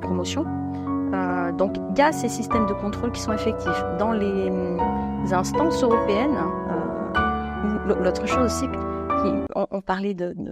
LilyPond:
\new Staff \with { instrumentName = "Grand piano" } { \time 6/8 \key b \minor \tempo 4. = 51 << { ais''8 fis''8 cis'''8 fis''8 e''8 fis''8 | <d'' b'' d'''>4 <e'' e'''>8 <fis'' d''' fis'''>4. | <ais' fis'' ais''>4 <b' b''>8 <cis'' ais'' cis'''>4. | <fis'' d''' fis'''>4. <e'' cis''' e'''>4 <d'' d'''>8 | } \\ { fis,8 cis8 cis'4 fis8 cis8 | b,,8 fis,8 <d' b'>8 <d' b'>8 fis8 <d' b'>8 | cis,8 cis8 <e' ais'>8 <e' ais'>8 fis8 <e' ais'>8 | d,8 fis8 <d' b'>8 e,8 g8 <cis' g'>8 | } >> }